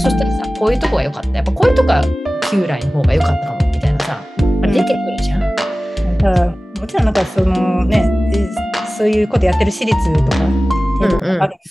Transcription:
0.02 0.36 A1 loud
0.02 1.58 G3 medium
0.02 1.59 A3 medium
0.02 1.60 D4 medium
0.02 1.19 G5 medium
0.02 closed hi-hat medium
0.07 1.60 E4 medium
0.07 1.61 A4 medium
0.44 0.54 G1 soft
0.44 closed hi-hat medium
0.55 closed hi-hat medium
0.67 0.81 G1 medium
0.67 closed hi-hat soft
0.75 closed hi-hat soft
0.84 1.02 A1 loud
0.84 cross-stick loud
0.84 closed hi-hat medium
1.23 1.55 C2 medium
1.23 closed hi-hat soft
1.46 closed hi-hat soft
1.61 2.12 D2 loud
1.61 4.35 C4 medium
1.61 4.35 D4 medium
1.61 4.34 F4 medium
1.61 2.21 C5 medium
1.61 kick loud
1.61 closed hi-hat medium
1.66 4.37 A4 medium
2.02 closed hi-hat medium
2.25 2.32 E2 medium
2.25 3.23 D5 loud
2.42 clap loud
2.42 closed hi-hat medium
2.81 2.91 E2 soft
2.81 closed hi-hat medium
3.04 3.35 E2 loud
3.04 kick medium
3.20 4.77 F5 loud
3.20 closed hi-hat medium
3.60 3.78 D2 loud
3.60 kick loud
3.60 closed hi-hat medium
3.73 closed hi-hat medium
3.83 3.96 D3 loud
3.83 kick medium
3.83 closed hi-hat soft
4.00 clap loud
4.00 closed hi-hat medium
4.37 4.71 G1 loud
4.37 7.50 G3 medium
4.37 7.51 B3 medium
4.37 7.51 D4 medium
4.37 kick loud
4.37 closed hi-hat medium
4.41 7.52 F4 medium
4.41 7.53 A4 medium
4.78 5.43 F5 loud
4.78 closed hi-hat medium
5.18 5.50 G1 loud
5.18 closed hi-hat medium
5.41 5.58 E5 medium
5.58 7.12 D5 medium
5.58 clap loud
5.58 closed hi-hat medium
5.97 6.29 A1 loud
5.97 closed hi-hat medium
6.20 kick medium
6.36 kick loud
6.36 closed hi-hat medium
6.76 6.86 B1 soft
6.76 closed hi-hat medium
6.89 closed hi-hat medium
6.99 7.12 B1 loud
6.99 kick medium
6.99 closed hi-hat soft
7.16 7.25 D2 soft
7.16 clap loud
7.16 closed hi-hat medium
7.38 7.52 D2 medium
7.38 kick loud
7.54 7.91 G3 medium
7.54 7.94 B3 medium
7.54 7.94 D4 medium
7.54 7.95 F4 medium
7.54 7.95 B4 medium
7.54 closed hi-hat medium
7.78 7.91 B1 medium
7.92 8.44 C2 loud
7.92 10.26 G3 medium
7.92 10.27 A#3 medium
7.92 10.27 D4 medium
7.92 8.59 E5 medium
7.92 kick loud
7.92 closed hi-hat medium
7.96 10.29 A3 medium
7.96 10.28 F4 medium
8.34 closed hi-hat medium
8.57 8.64 D2 medium
8.57 9.55 F5 medium
8.74 clap loud
8.74 closed hi-hat medium
9.13 9.23 D2 soft
9.13 closed hi-hat medium
9.36 9.67 D2 medium
9.36 kick medium
9.52 9.61 A5 loud
9.52 closed hi-hat medium
9.91 10.10 C2 loud
9.91 10.73 A#5 loud
9.91 kick medium
9.91 closed hi-hat medium
10.05 closed hi-hat medium
10.15 10.34 C3 loud
10.15 kick medium
10.15 closed hi-hat soft
10.30 10.73 C2 loud
10.30 11.07 G3 medium
10.30 11.08 C4 medium
10.30 11.10 C#4 medium
10.30 10.39 D#4 soft
10.30 11.11 A#4 medium
10.30 clap loud
10.30 closed hi-hat medium
10.39 11.14 E4 medium
10.70 11.02 G1 loud
10.70 11.20 C6 loud
10.70 closed hi-hat medium
11.08 11.20 F1 loud
11.08 11.20 G3 medium
11.08 11.20 C4 medium
11.08 11.20 G4 medium
11.08 closed hi-hat medium
11.12 11.20 F4 medium
11.12 11.20 A4 medium

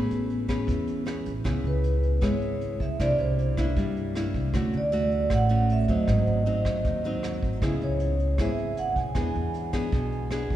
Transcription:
0.00 0.67 A3 medium
0.00 1.06 B3 medium
0.00 0.46 C#4 soft
0.00 0.46 G#4 medium
0.00 0.46 B4 medium
0.10 0.65 A1 medium
0.10 closed hi-hat soft
0.30 closed hi-hat soft
0.48 1.04 C#4 medium
0.48 1.04 G#4 medium
0.48 1.04 B4 medium
0.48 kick medium
0.48 cross-stick medium
0.48 closed hi-hat soft
0.67 1.22 E2 medium
0.67 1.43 E3 medium
0.67 kick medium
0.67 closed hi-hat medium
0.87 closed hi-hat soft
1.06 1.31 C#4 soft
1.06 1.32 G#4 medium
1.06 1.32 B4 medium
1.06 cross-stick medium
1.06 closed hi-hat soft
1.26 1.44 A1 medium
1.26 closed hi-hat soft
1.44 1.63 C#2 medium
1.44 2.20 C#3 medium
1.44 2.19 B3 medium
1.44 2.19 E4 medium
1.44 2.20 G#4 medium
1.44 kick medium
1.44 cross-stick medium
1.44 closed hi-hat soft
1.64 2.18 C#2 medium
1.64 2.20 B4 medium
1.64 closed hi-hat soft
1.84 closed hi-hat soft
2.03 closed hi-hat soft
2.21 2.77 G#1 medium
2.21 2.97 G#3 medium
2.21 2.96 B3 medium
2.21 2.96 E4 medium
2.21 2.97 G#4 medium
2.21 2.77 C#5 medium
2.21 kick medium
2.21 cross-stick medium
2.21 closed hi-hat soft
2.41 closed hi-hat soft
2.61 closed hi-hat soft
2.80 2.98 C#2 medium
2.80 3.01 E5 medium
2.80 kick medium
2.80 closed hi-hat soft
3.00 3.18 C2 medium
3.00 3.75 C3 medium
3.00 3.55 A#3 medium
3.00 3.55 D4 medium
3.00 3.55 E4 medium
3.00 3.18 D5 loud
3.00 kick medium
3.00 cross-stick soft
3.00 closed hi-hat soft
3.18 3.73 C2 medium
3.18 3.56 C5 medium
3.18 closed hi-hat soft
3.39 closed hi-hat soft
3.57 4.12 A#3 medium
3.57 4.13 D4 medium
3.57 4.13 E4 medium
3.57 kick medium
3.57 cross-stick medium
3.57 closed hi-hat soft
3.77 4.31 G2 medium
3.77 4.52 G3 medium
3.77 kick medium
3.77 closed hi-hat soft
3.96 closed hi-hat soft
4.15 4.51 A#3 soft
4.15 4.51 D4 soft
4.15 4.52 E4 medium
4.15 cross-stick medium
4.15 closed hi-hat soft
4.34 4.52 C2 medium
4.34 kick soft
4.34 closed hi-hat soft
4.53 4.72 D2 medium
4.53 5.29 D3 medium
4.53 4.79 A3 medium
4.53 4.79 C#4 medium
4.53 4.79 F#4 medium
4.53 kick medium
4.53 cross-stick medium
4.53 closed hi-hat soft
4.73 5.27 D2 medium
4.73 closed hi-hat soft
4.77 5.35 D5 medium
4.92 5.47 A3 medium
4.92 5.48 F#4 medium
4.92 closed hi-hat soft
5.11 closed hi-hat soft
5.30 5.85 A1 medium
5.30 6.06 A2 medium
5.30 5.68 F#5 loud
5.30 kick medium
5.30 cross-stick medium
5.30 closed hi-hat soft
5.49 5.85 A3 medium
5.49 5.86 C#4 medium
5.49 5.86 F#4 medium
5.49 closed hi-hat soft
5.69 5.91 E5 loud
5.69 closed hi-hat soft
5.88 6.07 D2 medium
5.88 6.44 F#3 medium
5.88 6.44 C4 medium
5.88 6.44 D#4 medium
5.88 7.02 D#5 medium
5.88 kick soft
5.88 closed hi-hat soft
6.08 6.26 G#1 loud
6.08 6.83 G#2 medium
6.08 kick medium
6.08 cross-stick medium
6.08 closed hi-hat soft
6.27 6.81 G#1 medium
6.27 closed hi-hat soft
6.46 7.01 F#3 medium
6.46 7.01 C4 medium
6.46 7.02 D#4 medium
6.46 closed hi-hat soft
6.65 kick medium
6.65 cross-stick medium
6.65 closed hi-hat soft
6.84 7.39 D#2 medium
6.84 7.60 D#3 medium
6.84 kick medium
6.84 closed hi-hat soft
7.04 7.59 F#3 medium
7.04 7.60 C4 medium
7.04 7.60 D#4 medium
7.04 closed hi-hat soft
7.23 cross-stick medium
7.23 closed hi-hat soft
7.43 7.61 G#1 medium
7.43 kick medium
7.43 closed hi-hat soft
7.62 7.80 C#2 medium
7.62 8.37 C#3 medium
7.62 8.14 B3 medium
7.62 8.14 E4 medium
7.62 8.14 G#4 medium
7.62 kick medium
7.62 cross-stick medium
7.62 closed hi-hat soft
7.81 8.36 C#2 medium
7.81 8.42 C#5 medium
7.81 closed hi-hat soft
8.00 closed hi-hat soft
8.19 closed hi-hat soft
8.38 8.92 G#1 medium
8.38 9.14 G#2 medium
8.38 9.13 B3 medium
8.38 9.13 E4 medium
8.38 9.14 G#4 medium
8.38 8.80 E5 medium
8.38 kick medium
8.38 cross-stick medium
8.38 closed hi-hat soft
8.58 closed hi-hat soft
8.77 8.98 F#5 loud
8.77 closed hi-hat soft
8.95 9.15 B1 medium
8.95 10.09 G#5 medium
8.95 kick soft
8.95 closed hi-hat soft
9.15 9.34 E2 medium
9.15 9.91 E3 medium
9.15 9.71 B3 medium
9.15 9.71 D4 medium
9.15 9.71 G#4 medium
9.15 kick medium
9.15 cross-stick medium
9.15 closed hi-hat soft
9.35 9.89 E2 medium
9.35 closed hi-hat soft
9.54 closed hi-hat soft
9.73 10.28 B3 medium
9.73 10.28 D4 medium
9.73 10.28 G#4 medium
9.73 kick medium
9.73 cross-stick medium
9.73 closed hi-hat soft
9.92 10.47 B1 medium
9.92 10.56 B2 medium
9.92 kick medium
9.92 closed hi-hat soft
10.12 closed hi-hat soft
10.31 10.56 B3 medium
10.31 10.56 D4 medium
10.31 10.56 G#4 medium
10.31 cross-stick medium
10.31 closed hi-hat soft
10.50 10.56 B1 medium
10.50 kick medium
10.50 closed hi-hat soft

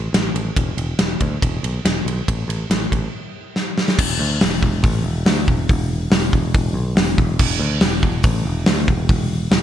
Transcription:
0.13 0.28 A1 medium
0.13 snare loud
0.13 ride medium
0.34 0.50 A1 medium
0.34 ride medium
0.56 0.72 E1 medium
0.56 kick loud
0.56 ride medium
0.77 0.93 E1 loud
0.77 ride medium
0.99 1.14 E1 medium
0.99 snare loud
0.99 ride medium
1.21 1.36 D2 medium
1.21 kick medium
1.21 ride medium
1.42 1.57 E1 loud
1.42 kick loud
1.42 ride medium
1.63 1.78 B1 medium
1.63 ride medium
1.85 2.00 E1 medium
1.85 snare loud
1.85 ride loud
2.05 2.21 B1 medium
2.05 ride medium
2.28 2.43 A1 medium
2.28 kick loud
2.28 ride loud
2.48 2.63 A1 medium
2.48 ride medium
2.70 2.85 A1 medium
2.70 snare loud
2.70 ride medium
2.92 3.07 A1 medium
2.92 kick medium
2.92 ride medium
3.56 snare medium
3.78 snare medium
3.88 snare medium
3.98 4.17 E1 medium
3.98 kick loud
3.98 crash loud
4.19 4.38 D2 loud
4.41 4.60 E1 loud
4.41 snare loud
4.41 open hi-hat medium
4.62 4.81 E1 medium
4.62 kick medium
4.83 5.02 A1 loud
4.83 kick loud
4.83 open hi-hat medium
5.04 5.23 E1 medium
5.26 5.45 D2 medium
5.26 snare loud
5.26 open hi-hat medium
5.48 5.66 E1 medium
5.48 kick medium
5.69 6.06 E1 medium
5.69 kick loud
5.69 open hi-hat medium
6.10 6.29 E1 medium
6.10 snare loud
6.10 open hi-hat medium
6.33 6.52 E1 medium
6.33 kick medium
6.54 6.73 E1 medium
6.54 kick loud
6.54 open hi-hat medium
6.74 6.93 B1 loud
6.96 7.15 E1 loud
6.96 snare loud
6.96 open hi-hat medium
7.18 7.36 E1 medium
7.18 kick medium
7.39 7.58 E1 medium
7.39 kick loud
7.39 crash loud
7.59 7.78 D2 loud
7.81 8.00 E1 loud
7.81 snare loud
7.81 open hi-hat medium
8.03 8.21 E1 loud
8.03 kick medium
8.23 8.42 A1 loud
8.23 kick loud
8.23 open hi-hat medium
8.45 8.64 E1 medium
8.66 8.85 D2 medium
8.66 snare loud
8.66 open hi-hat medium
8.88 9.07 E1 medium
8.88 kick medium
9.09 9.46 E1 loud
9.09 kick loud
9.09 open hi-hat medium
9.51 9.63 E1 medium
9.51 snare loud
9.51 open hi-hat medium

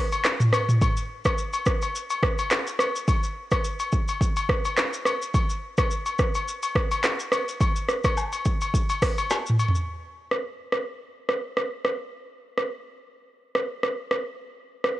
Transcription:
0.12 high agogo medium
0.12 shaker soft
0.24 cross-stick medium
0.24 clap medium
0.24 shaker medium
0.40 mid tom medium
0.40 shaker medium
0.53 cross-stick loud
0.53 high agogo medium
0.53 shaker medium
0.69 mid tom loud
0.69 shaker medium
0.81 kick loud
0.81 high agogo medium
0.81 shaker medium
0.97 shaker medium
1.25 kick medium
1.25 cross-stick loud
1.25 high agogo medium
1.25 shaker soft
1.38 shaker medium
1.53 high agogo medium
1.53 shaker medium
1.66 kick medium
1.66 cross-stick loud
1.66 shaker medium
1.82 high agogo medium
1.82 shaker soft
1.95 shaker medium
2.10 high agogo medium
2.10 shaker medium
2.23 kick medium
2.23 cross-stick loud
2.38 high agogo medium
2.38 shaker soft
2.51 cross-stick medium
2.51 clap medium
2.51 shaker medium
2.67 shaker medium
2.79 cross-stick loud
2.79 high agogo medium
2.79 shaker medium
2.96 shaker medium
3.08 kick loud
3.08 high agogo medium
3.08 shaker medium
3.23 shaker medium
3.51 kick loud
3.51 cross-stick medium
3.51 high agogo medium
3.51 shaker medium
3.64 shaker medium
3.80 high agogo medium
3.80 shaker medium
3.92 kick medium
3.92 shaker medium
4.08 high agogo medium
4.08 shaker medium
4.21 kick loud
4.21 shaker medium
4.36 high agogo medium
4.36 shaker medium
4.49 kick medium
4.49 cross-stick loud
4.65 high agogo medium
4.65 shaker soft
4.77 cross-stick medium
4.77 clap medium
4.77 shaker medium
4.93 shaker medium
5.05 cross-stick medium
5.05 high agogo medium
5.05 shaker medium
5.22 shaker medium
5.34 kick loud
5.34 high agogo medium
5.34 shaker medium
5.50 shaker medium
5.78 kick loud
5.78 cross-stick medium
5.78 high agogo medium
5.78 shaker soft
5.91 shaker medium
6.06 high agogo medium
6.06 shaker medium
6.19 kick medium
6.19 cross-stick medium
6.19 shaker soft
6.35 high agogo medium
6.35 shaker medium
6.48 shaker medium
6.63 high agogo medium
6.63 shaker medium
6.75 kick medium
6.75 cross-stick loud
6.91 high agogo medium
6.91 shaker soft
7.04 cross-stick medium
7.04 clap medium
7.04 shaker medium
7.20 shaker medium
7.32 cross-stick loud
7.32 high agogo medium
7.32 shaker medium
7.48 shaker medium
7.61 kick loud
7.61 high agogo medium
7.61 shaker medium
7.76 shaker medium
7.89 cross-stick medium
7.89 shaker soft
8.04 kick medium
8.04 cross-stick medium
8.04 high agogo medium
8.04 shaker soft
8.17 low woodblock medium
8.17 shaker medium
8.32 high agogo medium
8.32 shaker medium
8.45 kick medium
8.45 shaker medium
8.61 high agogo medium
8.61 shaker medium
8.74 kick medium
8.74 shaker medium
8.89 high agogo medium
8.89 shaker medium
9.02 kick medium
9.02 cross-stick loud
9.02 open hi-hat medium
9.02 shaker medium
9.18 high agogo medium
9.18 shaker soft
9.30 snare medium
9.30 low woodblock medium
9.30 shaker medium
9.46 mid tom medium
9.46 shaker medium
9.59 high agogo medium
9.59 shaker medium
9.68 floor tom loud
9.75 shaker medium
10.31 cross-stick medium
10.72 cross-stick medium
11.29 cross-stick medium
11.57 cross-stick medium
11.85 cross-stick medium
12.58 cross-stick medium
13.55 cross-stick medium
13.83 cross-stick medium
14.11 cross-stick medium
14.84 cross-stick medium

